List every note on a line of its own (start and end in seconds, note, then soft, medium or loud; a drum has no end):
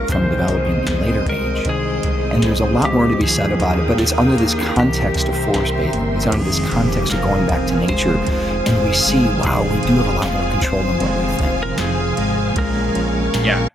0.00 1.26 G#3 medium
0.00 0.17 C#4 medium
0.08 0.43 C2 medium
0.08 1.65 D#3 medium
0.08 0.48 G#4 medium
0.08 3.18 C5 medium
0.08 1.29 C5 medium
0.08 3.18 D#5 medium
0.08 3.18 D#6 medium
0.08 kick loud
0.08 closed hi-hat medium
0.29 0.68 C4 medium
0.48 0.82 C2 loud
0.48 0.87 G#4 medium
0.48 closed hi-hat soft
0.69 1.06 C4 soft
0.87 1.21 C2 medium
0.87 1.65 G#4 medium
0.87 snare loud
0.87 closed hi-hat medium
1.07 1.45 C4 medium
1.26 1.60 C2 loud
1.26 2.82 G#3 medium
1.26 1.68 A#4 medium
1.26 kick medium
1.26 closed hi-hat medium
1.46 1.84 C4 medium
1.65 1.99 C2 loud
1.65 3.21 D#3 medium
1.65 2.03 G#4 medium
1.65 kick medium
1.65 closed hi-hat medium
1.69 2.85 G#4 medium
1.85 2.23 C4 medium
2.03 2.38 C2 loud
2.03 2.43 G#4 medium
2.03 kick medium
2.03 closed hi-hat medium
2.24 2.62 C4 medium
2.42 2.77 C2 medium
2.42 snare loud
2.42 closed hi-hat medium
2.63 3.01 C4 medium
2.81 3.16 C#2 medium
2.81 3.29 G#3 medium
2.81 3.23 G4 medium
2.81 closed hi-hat medium
3.02 3.29 C4 medium
3.19 3.55 D#2 medium
3.19 4.76 F3 medium
3.19 6.29 A#4 medium
3.19 4.74 F5 medium
3.19 6.28 G5 medium
3.19 4.74 D#6 medium
3.19 kick loud
3.19 closed hi-hat medium
3.23 4.79 G#4 medium
3.41 3.78 D#4 soft
3.59 3.94 D#2 loud
3.59 closed hi-hat soft
3.80 4.17 D#4 medium
3.98 4.33 D#2 loud
3.98 snare loud
3.98 closed hi-hat medium
4.18 4.57 D#4 medium
4.37 4.72 D#2 medium
4.37 4.85 A#3 medium
4.37 closed hi-hat medium
4.58 4.85 D#4 medium
4.76 5.11 C2 loud
4.76 6.33 E3 medium
4.76 5.14 G4 medium
4.76 5.91 G4 medium
4.76 6.31 E5 medium
4.76 6.31 C6 medium
4.76 kick medium
4.76 closed hi-hat medium
4.96 5.34 C4 soft
5.14 5.50 C2 loud
5.14 5.53 G4 medium
5.14 kick medium
5.14 closed hi-hat medium
5.35 5.73 C4 soft
5.54 5.89 C2 medium
5.54 6.40 G4 medium
5.54 snare medium
5.54 closed hi-hat medium
5.73 6.13 C4 medium
5.93 6.28 G1 medium
5.93 6.40 A#3 medium
5.93 closed hi-hat medium
6.13 6.72 C4 medium
6.29 6.67 F1 medium
6.29 7.85 F2 medium
6.29 7.86 C3 medium
6.29 9.44 D#3 medium
6.29 7.87 D#3 medium
6.29 12.52 C5 medium
6.29 13.69 F5 medium
6.29 13.69 G#5 medium
6.29 12.52 D#6 medium
6.29 kick loud
6.29 crash loud
6.29 ride medium
6.34 7.88 G#3 medium
6.34 7.88 C4 medium
6.34 6.89 G#4 medium
6.34 7.90 G#4 medium
6.71 7.06 F1 loud
6.71 7.49 C4 medium
6.71 ride soft
6.89 7.11 G4 medium
7.10 7.45 F1 loud
7.10 8.27 F4 medium
7.10 7.89 A#4 medium
7.10 snare loud
7.10 ride medium
7.10 tambourine medium
7.49 7.83 F1 loud
7.49 8.66 C4 medium
7.49 kick medium
7.49 ride soft
7.86 8.23 F1 loud
7.86 8.26 F2 medium
7.86 8.27 C3 medium
7.86 8.27 D#3 medium
7.86 8.27 G#3 medium
7.86 9.06 G#3 medium
7.86 8.26 C4 medium
7.86 9.02 C5 loud
7.86 kick medium
7.86 ride medium
7.90 8.24 G#4 medium
8.25 8.62 F1 medium
8.25 9.45 G#3 soft
8.25 9.44 C4 soft
8.25 10.23 F4 medium
8.25 9.47 G#4 medium
8.25 kick loud
8.25 ride soft
8.30 9.44 D#3 soft
8.66 9.01 F1 loud
8.66 9.82 C4 medium
8.66 snare loud
8.66 ride medium
8.66 tambourine medium
9.05 9.40 G1 medium
9.05 11.00 G#3 medium
9.05 ride soft
9.43 9.79 F1 loud
9.43 9.83 F2 medium
9.43 9.83 C3 medium
9.43 12.56 D#3 medium
9.43 9.84 D#3 medium
9.43 9.84 G#3 medium
9.43 9.83 C4 medium
9.43 10.66 G#4 medium
9.43 kick loud
9.43 ride medium
9.47 9.81 G#4 loud
9.82 10.18 F1 loud
9.82 11.02 G#3 soft
9.82 10.61 C4 medium
9.82 11.00 C4 soft
9.82 11.05 G#4 soft
9.82 ride soft
9.87 11.00 D#3 soft
10.22 10.57 F1 loud
10.22 11.39 F4 medium
10.22 snare loud
10.22 ride medium
10.22 tambourine medium
10.61 10.96 F1 loud
10.61 11.78 C4 medium
10.61 11.62 C5 loud
10.61 kick loud
10.61 ride medium
10.98 11.35 F1 loud
10.98 12.55 F2 medium
10.98 12.53 C3 medium
10.98 12.56 D#3 medium
10.98 12.17 G#3 medium
10.98 ride medium
11.03 12.58 G#3 medium
11.03 12.58 C4 medium
11.03 12.61 G#4 medium
11.39 11.74 F1 loud
11.39 13.34 F4 medium
11.39 kick loud
11.39 ride soft
11.63 11.80 A#4 medium
11.78 12.13 F1 loud
11.78 12.64 C4 medium
11.78 12.38 G#4 loud
11.78 snare loud
11.78 ride medium
11.78 tambourine medium
12.17 12.52 G#1 medium
12.17 12.56 G#3 medium
12.17 ride soft
12.53 12.90 A#1 medium
12.53 13.69 A#2 medium
12.53 13.69 F3 medium
12.53 13.69 G#3 medium
12.53 13.69 A#4 medium
12.53 13.69 C#6 medium
12.53 kick loud
12.53 ride medium
12.58 13.69 G#3 medium
12.58 13.69 C#4 medium
12.58 13.69 G#4 medium
12.58 13.69 A#4 loud
12.95 13.29 A#1 loud
12.95 13.69 C#4 medium
12.95 ride soft
13.34 13.68 A#1 loud
13.34 13.69 F4 medium
13.34 snare loud
13.34 ride medium
13.34 tambourine medium